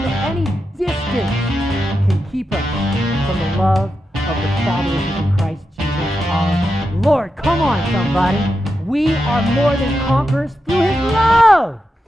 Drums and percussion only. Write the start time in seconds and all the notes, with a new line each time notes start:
0.05 cajon bass
0.46 cajon slap
0.88 cajon bass
1.28 cajon slap
1.60 cajon bass
1.70 cajon bass
2.10 cajon slap
2.52 cajon bass
2.92 cajon slap
3.24 cajon bass
3.34 cajon bass
3.76 cajon slap
4.16 cajon bass
4.57 cajon slap
4.88 cajon bass
4.98 cajon bass
5.39 cajon slap
5.81 cajon bass
6.21 cajon slap
6.52 cajon bass
6.63 cajon bass
7.03 cajon slap
7.45 cajon bass
7.86 cajon slap
8.16 cajon bass
8.26 cajon bass
8.66 cajon slap
9.07 cajon bass
9.46 cajon slap
9.78 cajon bass
9.88 cajon bass
10.28 cajon slap
10.69 cajon bass
11.09 cajon slap